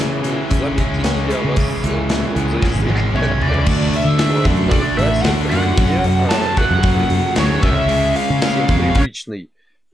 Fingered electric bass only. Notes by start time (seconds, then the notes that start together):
0.00 C#3
0.52 C#3
0.92 C#2
1.44 C#3
1.84 C#2
2.36 C#2
2.74 G#1
2.88 G#1
3.13 B1
3.40 C#2
3.67 D2
4.05 D3
4.45 F#2
4.99 A1
5.24 D2
5.52 F#2
5.77 F#2
6.04 F#2
6.70 F#2
7.10 F#2
7.37 D2
7.63 C#2
8.30 C#3
8.69 F2